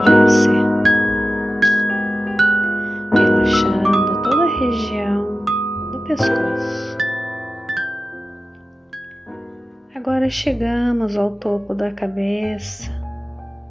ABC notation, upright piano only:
X:1
M:4/4
L:1/8
Q:"Swing 16ths" 1/4=78
K:G#m
V:1 name="Upright piano"
[G,,B,DFA]8 | [G,,B,DFA]8 | [=A,,=CE=G^AB]8 | [G,,B,DFA]8 |]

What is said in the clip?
de você, relaxando toda a região do pescoço. Agora chegamos ao topo da cabeça.